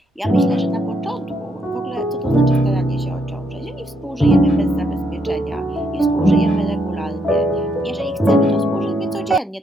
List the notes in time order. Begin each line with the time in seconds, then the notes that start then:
0.24 A2 E3
0.30 F#3 B3
0.36 C#4
1.30 E4
1.63 F#4
1.97 G#4
2.24 C2 C3
2.29 E3 A#3
2.35 D4
4.20 D2 D3
4.26 E3 F#3
4.31 C#4
5.26 A4
5.52 F#4
5.76 E4
5.99 D4
6.18 E2 E3
6.23 F#3 G#3
6.30 D4
7.24 E4 D5
7.29 G#4 B4
7.50 G#4
7.76 B4
8.00 C#5
8.20 A2 E3
8.26 G#3 B3 E4 G#4 C#5
8.31 C#4
9.31 C#5 F#5